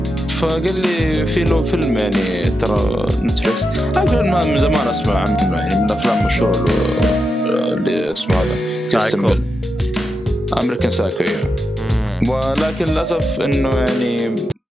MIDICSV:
0, 0, Header, 1, 7, 480
1, 0, Start_track
1, 0, Key_signature, -5, "minor"
1, 0, Tempo, 652174
1, 1075, Time_signature, 4, 2, 24, 8
1, 10686, End_track
2, 0, Start_track
2, 0, Title_t, "Soft synth lead"
2, 0, Program_c, 0, 80
2, 2529, Note_on_c, 0, 73, 93
2, 2661, Note_on_c, 0, 76, 89
2, 2672, Note_off_c, 0, 73, 0
2, 2772, Note_on_c, 0, 75, 101
2, 2783, Note_off_c, 0, 76, 0
2, 3148, Note_on_c, 0, 77, 112
2, 3159, Note_off_c, 0, 75, 0
2, 3253, Note_on_c, 0, 75, 100
2, 3264, Note_off_c, 0, 77, 0
2, 3498, Note_on_c, 0, 78, 101
2, 3509, Note_off_c, 0, 75, 0
2, 3744, Note_on_c, 0, 77, 101
2, 3755, Note_off_c, 0, 78, 0
2, 3965, Note_on_c, 0, 78, 119
2, 3976, Note_off_c, 0, 77, 0
2, 4207, Note_on_c, 0, 77, 103
2, 4218, Note_off_c, 0, 78, 0
2, 4441, Note_off_c, 0, 77, 0
2, 4454, Note_on_c, 0, 77, 105
2, 4691, Note_on_c, 0, 73, 91
2, 4703, Note_off_c, 0, 77, 0
2, 4926, Note_on_c, 0, 75, 104
2, 4938, Note_off_c, 0, 73, 0
2, 6361, Note_off_c, 0, 75, 0
2, 10686, End_track
3, 0, Start_track
3, 0, Title_t, "Tine electric piano"
3, 0, Program_c, 1, 4
3, 0, Control_c, 1, 64, 127
3, 0, Note_on_c, 1, 53, 73
3, 0, Note_on_c, 1, 58, 66
3, 0, Note_on_c, 1, 63, 71
3, 0, Note_on_c, 1, 68, 64
3, 0, Note_on_c, 1, 73, 72
3, 167, Note_off_c, 1, 53, 0
3, 172, Note_off_c, 1, 58, 0
3, 177, Note_off_c, 1, 63, 0
3, 181, Note_off_c, 1, 68, 0
3, 186, Note_off_c, 1, 73, 0
3, 823, Note_on_c, 1, 53, 83
3, 831, Note_on_c, 1, 58, 73
3, 839, Note_on_c, 1, 63, 81
3, 850, Note_on_c, 1, 68, 76
3, 859, Note_on_c, 1, 72, 89
3, 1029, Note_off_c, 1, 53, 0
3, 1033, Note_off_c, 1, 58, 0
3, 1037, Note_off_c, 1, 63, 0
3, 1043, Note_off_c, 1, 68, 0
3, 1047, Note_off_c, 1, 72, 0
3, 1069, Note_on_c, 1, 58, 80
3, 1077, Note_on_c, 1, 62, 84
3, 1084, Control_c, 1, 64, 0
3, 1087, Note_on_c, 1, 66, 69
3, 1095, Note_on_c, 1, 68, 83
3, 1107, Note_on_c, 1, 73, 88
3, 1197, Control_c, 1, 64, 127
3, 1272, Note_off_c, 1, 58, 0
3, 1276, Note_off_c, 1, 62, 0
3, 1281, Note_off_c, 1, 66, 0
3, 1285, Note_off_c, 1, 68, 0
3, 1291, Note_off_c, 1, 73, 0
3, 1307, Note_on_c, 1, 58, 70
3, 1315, Note_on_c, 1, 62, 71
3, 1325, Note_on_c, 1, 66, 66
3, 1334, Note_on_c, 1, 68, 70
3, 1343, Note_on_c, 1, 76, 86
3, 2087, Note_off_c, 1, 58, 0
3, 2091, Note_off_c, 1, 62, 0
3, 2096, Note_off_c, 1, 66, 0
3, 2101, Note_off_c, 1, 68, 0
3, 2105, Note_off_c, 1, 76, 0
3, 2747, Note_on_c, 1, 58, 72
3, 2757, Note_on_c, 1, 62, 67
3, 2764, Note_on_c, 1, 66, 70
3, 2773, Note_on_c, 1, 68, 65
3, 2782, Note_on_c, 1, 73, 85
3, 2951, Note_off_c, 1, 58, 0
3, 2956, Note_off_c, 1, 62, 0
3, 2959, Note_off_c, 1, 66, 0
3, 2964, Note_off_c, 1, 68, 0
3, 2968, Note_off_c, 1, 73, 0
3, 2990, Note_on_c, 1, 53, 62
3, 2999, Note_on_c, 1, 58, 66
3, 3005, Control_c, 1, 64, 0
3, 3008, Note_on_c, 1, 63, 60
3, 3016, Note_on_c, 1, 68, 64
3, 3026, Note_on_c, 1, 73, 73
3, 3155, Control_c, 1, 64, 127
3, 3192, Note_off_c, 1, 53, 0
3, 3197, Note_off_c, 1, 58, 0
3, 3202, Note_off_c, 1, 63, 0
3, 3205, Note_off_c, 1, 68, 0
3, 3210, Note_off_c, 1, 73, 0
3, 3224, Note_on_c, 1, 53, 62
3, 3234, Note_on_c, 1, 58, 65
3, 3241, Note_on_c, 1, 63, 56
3, 3252, Note_on_c, 1, 68, 56
3, 3261, Note_on_c, 1, 73, 74
3, 4006, Note_off_c, 1, 53, 0
3, 4011, Note_off_c, 1, 58, 0
3, 4015, Note_off_c, 1, 63, 0
3, 4020, Note_off_c, 1, 68, 0
3, 4024, Note_off_c, 1, 73, 0
3, 4665, Note_on_c, 1, 53, 69
3, 4672, Note_on_c, 1, 58, 62
3, 4683, Note_on_c, 1, 63, 63
3, 4691, Note_on_c, 1, 68, 60
3, 4702, Note_on_c, 1, 72, 75
3, 4870, Note_off_c, 1, 53, 0
3, 4874, Note_off_c, 1, 58, 0
3, 4879, Note_off_c, 1, 63, 0
3, 4883, Note_off_c, 1, 68, 0
3, 4889, Note_off_c, 1, 72, 0
3, 4911, Note_on_c, 1, 58, 83
3, 4920, Note_on_c, 1, 63, 95
3, 4923, Control_c, 1, 64, 0
3, 4939, Note_on_c, 1, 72, 91
3, 5049, Control_c, 1, 64, 127
3, 5083, Note_off_c, 1, 58, 0
3, 5088, Note_off_c, 1, 63, 0
3, 5099, Note_off_c, 1, 72, 0
3, 5149, Note_on_c, 1, 58, 97
3, 5156, Note_on_c, 1, 63, 93
3, 5173, Note_on_c, 1, 75, 90
3, 5321, Note_off_c, 1, 58, 0
3, 5325, Note_off_c, 1, 63, 0
3, 5336, Note_off_c, 1, 75, 0
3, 5885, Control_c, 1, 64, 0
3, 6013, Control_c, 1, 64, 127
3, 6094, Note_on_c, 1, 51, 100
3, 6121, Note_on_c, 1, 66, 101
3, 6178, Note_on_c, 1, 71, 105
3, 6273, Note_off_c, 1, 51, 0
3, 6289, Note_off_c, 1, 66, 0
3, 6321, Note_off_c, 1, 71, 0
3, 6833, Note_on_c, 1, 49, 49
3, 6837, Note_on_c, 1, 56, 42
3, 6838, Note_on_c, 1, 60, 52
3, 6845, Control_c, 1, 64, 0
3, 6973, Control_c, 1, 64, 127
3, 7086, Note_on_c, 1, 70, 72
3, 7225, Note_off_c, 1, 70, 0
3, 7230, Note_on_c, 1, 66, 70
3, 7539, Note_off_c, 1, 66, 0
3, 7564, Note_on_c, 1, 68, 86
3, 7783, Note_off_c, 1, 68, 0
3, 7805, Note_on_c, 1, 70, 80
3, 7942, Note_on_c, 1, 72, 90
3, 7944, Note_off_c, 1, 70, 0
3, 8041, Note_off_c, 1, 72, 0
3, 8044, Note_on_c, 1, 70, 81
3, 8170, Note_off_c, 1, 70, 0
3, 8187, Note_on_c, 1, 68, 80
3, 8283, Note_off_c, 1, 68, 0
3, 8284, Note_on_c, 1, 70, 79
3, 8724, Note_off_c, 1, 49, 0
3, 8726, Note_off_c, 1, 56, 0
3, 8727, Note_off_c, 1, 60, 0
3, 8730, Note_off_c, 1, 70, 0
3, 8763, Control_c, 1, 64, 0
3, 8898, Control_c, 1, 64, 127
3, 8997, Note_on_c, 1, 50, 45
3, 9001, Note_on_c, 1, 56, 47
3, 9007, Note_on_c, 1, 60, 53
3, 9482, Note_on_c, 1, 75, 109
3, 9623, Note_off_c, 1, 75, 0
3, 9623, Note_on_c, 1, 74, 87
3, 9686, Note_off_c, 1, 50, 0
3, 9689, Note_off_c, 1, 56, 0
3, 9691, Note_off_c, 1, 60, 0
3, 9718, Note_on_c, 1, 56, 41
3, 9719, Note_on_c, 1, 50, 43
3, 9722, Note_off_c, 1, 74, 0
3, 9722, Note_on_c, 1, 72, 86
3, 9725, Note_on_c, 1, 60, 48
3, 9862, Note_on_c, 1, 68, 80
3, 9863, Note_off_c, 1, 72, 0
3, 9933, Note_off_c, 1, 50, 0
3, 9933, Note_off_c, 1, 56, 0
3, 9937, Note_off_c, 1, 60, 0
3, 9958, Note_on_c, 1, 65, 75
3, 9961, Note_off_c, 1, 68, 0
3, 10087, Note_off_c, 1, 65, 0
3, 10098, Note_on_c, 1, 68, 101
3, 10446, Note_on_c, 1, 65, 79
3, 10447, Note_off_c, 1, 68, 0
3, 10571, Note_off_c, 1, 65, 0
3, 10581, Note_on_c, 1, 66, 80
3, 10681, Note_off_c, 1, 66, 0
3, 10683, Control_c, 1, 64, 0
3, 10686, End_track
4, 0, Start_track
4, 0, Title_t, "Analog synth pad"
4, 0, Program_c, 2, 89
4, 0, Note_on_c, 2, 56, 74
4, 0, Note_on_c, 2, 61, 83
4, 0, Note_on_c, 2, 63, 81
4, 0, Note_on_c, 2, 65, 88
4, 1057, Note_off_c, 2, 61, 0
4, 1059, Note_off_c, 2, 56, 0
4, 1059, Note_off_c, 2, 63, 0
4, 1059, Note_off_c, 2, 65, 0
4, 1075, Note_on_c, 2, 66, 92
4, 1078, Note_on_c, 2, 58, 80
4, 1081, Note_on_c, 2, 56, 88
4, 2976, Note_off_c, 2, 66, 0
4, 2977, Note_off_c, 2, 58, 0
4, 2979, Note_off_c, 2, 56, 0
4, 2993, Note_on_c, 2, 51, 86
4, 2996, Note_on_c, 2, 70, 97
4, 2997, Note_on_c, 2, 61, 78
4, 2999, Note_on_c, 2, 63, 76
4, 4895, Note_off_c, 2, 51, 0
4, 4896, Note_off_c, 2, 63, 0
4, 4897, Note_off_c, 2, 61, 0
4, 4903, Note_on_c, 2, 58, 81
4, 4905, Note_on_c, 2, 63, 73
4, 4907, Note_on_c, 2, 48, 77
4, 5847, Note_off_c, 2, 70, 0
4, 5859, Note_off_c, 2, 58, 0
4, 5861, Note_off_c, 2, 48, 0
4, 5865, Note_on_c, 2, 57, 89
4, 5868, Note_on_c, 2, 59, 75
4, 6810, Note_off_c, 2, 63, 0
4, 6820, Note_off_c, 2, 57, 0
4, 6822, Note_off_c, 2, 59, 0
4, 10686, End_track
5, 0, Start_track
5, 0, Title_t, "Fingered electric bass"
5, 0, Program_c, 3, 33
5, 0, Note_on_c, 3, 36, 85
5, 570, Note_off_c, 3, 36, 0
5, 739, Note_on_c, 3, 36, 88
5, 824, Note_off_c, 3, 36, 0
5, 851, Note_on_c, 3, 32, 81
5, 1081, Note_off_c, 3, 32, 0
5, 1081, Note_on_c, 3, 34, 104
5, 1768, Note_off_c, 3, 34, 0
5, 1801, Note_on_c, 3, 32, 80
5, 2488, Note_off_c, 3, 32, 0
5, 2659, Note_on_c, 3, 32, 88
5, 2744, Note_off_c, 3, 32, 0
5, 2765, Note_on_c, 3, 37, 86
5, 3000, Note_off_c, 3, 37, 0
5, 3000, Note_on_c, 3, 39, 109
5, 3688, Note_off_c, 3, 39, 0
5, 3719, Note_on_c, 3, 37, 89
5, 4407, Note_off_c, 3, 37, 0
5, 4574, Note_on_c, 3, 37, 89
5, 4686, Note_off_c, 3, 37, 0
5, 4686, Note_on_c, 3, 34, 85
5, 4909, Note_off_c, 3, 34, 0
5, 4913, Note_on_c, 3, 36, 106
5, 5084, Note_off_c, 3, 36, 0
5, 5156, Note_on_c, 3, 36, 106
5, 5326, Note_off_c, 3, 36, 0
5, 6114, Note_on_c, 3, 35, 92
5, 6284, Note_off_c, 3, 35, 0
5, 6832, Note_on_c, 3, 34, 88
5, 7524, Note_off_c, 3, 34, 0
5, 7558, Note_on_c, 3, 32, 78
5, 7766, Note_off_c, 3, 32, 0
5, 7946, Note_on_c, 3, 41, 82
5, 8150, Note_off_c, 3, 41, 0
5, 8416, Note_on_c, 3, 37, 79
5, 8503, Note_off_c, 3, 37, 0
5, 8527, Note_on_c, 3, 32, 75
5, 8731, Note_off_c, 3, 32, 0
5, 8761, Note_on_c, 3, 34, 96
5, 9481, Note_off_c, 3, 34, 0
5, 9481, Note_on_c, 3, 32, 89
5, 10549, Note_off_c, 3, 32, 0
5, 10686, End_track
6, 0, Start_track
6, 0, Title_t, "Muted fingered electric bass strokes"
6, 7805, Note_on_c, 9, 29, 41
6, 7879, Note_off_c, 9, 29, 0
6, 10686, End_track
7, 0, Start_track
7, 0, Title_t, "Drums"
7, 36, Note_on_c, 9, 42, 44
7, 110, Note_off_c, 9, 42, 0
7, 127, Note_on_c, 9, 42, 91
7, 201, Note_off_c, 9, 42, 0
7, 365, Note_on_c, 9, 42, 72
7, 439, Note_off_c, 9, 42, 0
7, 499, Note_on_c, 9, 42, 49
7, 573, Note_off_c, 9, 42, 0
7, 610, Note_on_c, 9, 42, 64
7, 620, Note_on_c, 9, 38, 96
7, 684, Note_off_c, 9, 42, 0
7, 694, Note_off_c, 9, 38, 0
7, 733, Note_on_c, 9, 36, 104
7, 807, Note_off_c, 9, 36, 0
7, 841, Note_on_c, 9, 42, 54
7, 914, Note_off_c, 9, 42, 0
7, 982, Note_on_c, 9, 42, 50
7, 1056, Note_off_c, 9, 42, 0
7, 1076, Note_on_c, 9, 36, 124
7, 1084, Note_on_c, 9, 42, 84
7, 1149, Note_off_c, 9, 36, 0
7, 1158, Note_off_c, 9, 42, 0
7, 1339, Note_on_c, 9, 42, 55
7, 1413, Note_off_c, 9, 42, 0
7, 1463, Note_on_c, 9, 42, 52
7, 1536, Note_off_c, 9, 42, 0
7, 1563, Note_on_c, 9, 42, 72
7, 1580, Note_on_c, 9, 38, 96
7, 1636, Note_off_c, 9, 42, 0
7, 1653, Note_off_c, 9, 38, 0
7, 1797, Note_on_c, 9, 36, 90
7, 1800, Note_on_c, 9, 42, 54
7, 1870, Note_off_c, 9, 36, 0
7, 1873, Note_off_c, 9, 42, 0
7, 1955, Note_on_c, 9, 42, 47
7, 2028, Note_off_c, 9, 42, 0
7, 2033, Note_on_c, 9, 36, 103
7, 2047, Note_on_c, 9, 42, 89
7, 2107, Note_off_c, 9, 36, 0
7, 2121, Note_off_c, 9, 42, 0
7, 2272, Note_on_c, 9, 36, 94
7, 2284, Note_on_c, 9, 42, 73
7, 2345, Note_off_c, 9, 36, 0
7, 2358, Note_off_c, 9, 42, 0
7, 2419, Note_on_c, 9, 36, 102
7, 2422, Note_on_c, 9, 42, 45
7, 2493, Note_off_c, 9, 36, 0
7, 2495, Note_off_c, 9, 42, 0
7, 2530, Note_on_c, 9, 42, 71
7, 2539, Note_on_c, 9, 38, 96
7, 2603, Note_off_c, 9, 42, 0
7, 2613, Note_off_c, 9, 38, 0
7, 2760, Note_on_c, 9, 42, 61
7, 2833, Note_off_c, 9, 42, 0
7, 2900, Note_on_c, 9, 42, 51
7, 2973, Note_off_c, 9, 42, 0
7, 2994, Note_on_c, 9, 36, 112
7, 3003, Note_on_c, 9, 42, 77
7, 3067, Note_off_c, 9, 36, 0
7, 3076, Note_off_c, 9, 42, 0
7, 3257, Note_on_c, 9, 42, 53
7, 3330, Note_off_c, 9, 42, 0
7, 3375, Note_on_c, 9, 36, 102
7, 3382, Note_on_c, 9, 42, 52
7, 3449, Note_off_c, 9, 36, 0
7, 3455, Note_off_c, 9, 42, 0
7, 3481, Note_on_c, 9, 42, 76
7, 3498, Note_on_c, 9, 38, 99
7, 3554, Note_off_c, 9, 42, 0
7, 3572, Note_off_c, 9, 38, 0
7, 3713, Note_on_c, 9, 36, 96
7, 3713, Note_on_c, 9, 42, 63
7, 3787, Note_off_c, 9, 36, 0
7, 3787, Note_off_c, 9, 42, 0
7, 3872, Note_on_c, 9, 42, 43
7, 3945, Note_off_c, 9, 42, 0
7, 3964, Note_on_c, 9, 42, 92
7, 4037, Note_off_c, 9, 42, 0
7, 4196, Note_on_c, 9, 42, 71
7, 4270, Note_off_c, 9, 42, 0
7, 4332, Note_on_c, 9, 42, 47
7, 4406, Note_off_c, 9, 42, 0
7, 4440, Note_on_c, 9, 42, 72
7, 4450, Note_on_c, 9, 38, 96
7, 4513, Note_off_c, 9, 42, 0
7, 4523, Note_off_c, 9, 38, 0
7, 4567, Note_on_c, 9, 36, 107
7, 4640, Note_off_c, 9, 36, 0
7, 4671, Note_on_c, 9, 42, 59
7, 4744, Note_off_c, 9, 42, 0
7, 4811, Note_on_c, 9, 42, 52
7, 4885, Note_off_c, 9, 42, 0
7, 4906, Note_on_c, 9, 49, 83
7, 4909, Note_on_c, 9, 36, 107
7, 4926, Note_on_c, 9, 38, 108
7, 4979, Note_off_c, 9, 49, 0
7, 4983, Note_off_c, 9, 36, 0
7, 5000, Note_off_c, 9, 38, 0
7, 5149, Note_on_c, 9, 36, 109
7, 5170, Note_on_c, 9, 38, 94
7, 5223, Note_off_c, 9, 36, 0
7, 5243, Note_off_c, 9, 38, 0
7, 6107, Note_on_c, 9, 36, 116
7, 6107, Note_on_c, 9, 49, 91
7, 6128, Note_on_c, 9, 38, 111
7, 6181, Note_off_c, 9, 36, 0
7, 6181, Note_off_c, 9, 49, 0
7, 6201, Note_off_c, 9, 38, 0
7, 6828, Note_on_c, 9, 36, 108
7, 6832, Note_on_c, 9, 42, 76
7, 6901, Note_off_c, 9, 36, 0
7, 6905, Note_off_c, 9, 42, 0
7, 7088, Note_on_c, 9, 42, 45
7, 7162, Note_off_c, 9, 42, 0
7, 7212, Note_on_c, 9, 36, 83
7, 7218, Note_on_c, 9, 42, 52
7, 7285, Note_off_c, 9, 36, 0
7, 7292, Note_off_c, 9, 42, 0
7, 7316, Note_on_c, 9, 42, 64
7, 7333, Note_on_c, 9, 38, 92
7, 7389, Note_off_c, 9, 42, 0
7, 7407, Note_off_c, 9, 38, 0
7, 7553, Note_on_c, 9, 36, 78
7, 7556, Note_on_c, 9, 42, 53
7, 7627, Note_off_c, 9, 36, 0
7, 7630, Note_off_c, 9, 42, 0
7, 7714, Note_on_c, 9, 42, 44
7, 7787, Note_off_c, 9, 42, 0
7, 7808, Note_on_c, 9, 42, 81
7, 7882, Note_off_c, 9, 42, 0
7, 8042, Note_on_c, 9, 42, 69
7, 8116, Note_off_c, 9, 42, 0
7, 8177, Note_on_c, 9, 42, 41
7, 8250, Note_off_c, 9, 42, 0
7, 8287, Note_on_c, 9, 42, 64
7, 8297, Note_on_c, 9, 38, 88
7, 8360, Note_off_c, 9, 42, 0
7, 8370, Note_off_c, 9, 38, 0
7, 8412, Note_on_c, 9, 36, 90
7, 8486, Note_off_c, 9, 36, 0
7, 8519, Note_on_c, 9, 42, 56
7, 8593, Note_off_c, 9, 42, 0
7, 8660, Note_on_c, 9, 42, 48
7, 8734, Note_off_c, 9, 42, 0
7, 8755, Note_on_c, 9, 36, 105
7, 8760, Note_on_c, 9, 42, 70
7, 8828, Note_off_c, 9, 36, 0
7, 8834, Note_off_c, 9, 42, 0
7, 9016, Note_on_c, 9, 42, 46
7, 9090, Note_off_c, 9, 42, 0
7, 9142, Note_on_c, 9, 42, 50
7, 9216, Note_off_c, 9, 42, 0
7, 9240, Note_on_c, 9, 42, 68
7, 9257, Note_on_c, 9, 38, 103
7, 9313, Note_off_c, 9, 42, 0
7, 9331, Note_off_c, 9, 38, 0
7, 9475, Note_on_c, 9, 36, 88
7, 9476, Note_on_c, 9, 42, 48
7, 9549, Note_off_c, 9, 36, 0
7, 9550, Note_off_c, 9, 42, 0
7, 9634, Note_on_c, 9, 42, 39
7, 9708, Note_off_c, 9, 42, 0
7, 9714, Note_on_c, 9, 36, 87
7, 9726, Note_on_c, 9, 42, 84
7, 9787, Note_off_c, 9, 36, 0
7, 9800, Note_off_c, 9, 42, 0
7, 9951, Note_on_c, 9, 36, 85
7, 9959, Note_on_c, 9, 42, 69
7, 10025, Note_off_c, 9, 36, 0
7, 10033, Note_off_c, 9, 42, 0
7, 10096, Note_on_c, 9, 42, 42
7, 10097, Note_on_c, 9, 36, 96
7, 10170, Note_off_c, 9, 42, 0
7, 10171, Note_off_c, 9, 36, 0
7, 10208, Note_on_c, 9, 42, 58
7, 10218, Note_on_c, 9, 38, 94
7, 10281, Note_off_c, 9, 42, 0
7, 10291, Note_off_c, 9, 38, 0
7, 10439, Note_on_c, 9, 42, 54
7, 10513, Note_off_c, 9, 42, 0
7, 10577, Note_on_c, 9, 42, 46
7, 10650, Note_off_c, 9, 42, 0
7, 10686, End_track
0, 0, End_of_file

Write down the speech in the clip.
فقال لي في له فيلم يعني ترى Netflix الفيلم من زمان أسمع عنه يعني من الأفلام المشهورة اللي اسمه هذا كريستن. بيل American Psycho أيوه مم. ولكن للأسف إنه يعني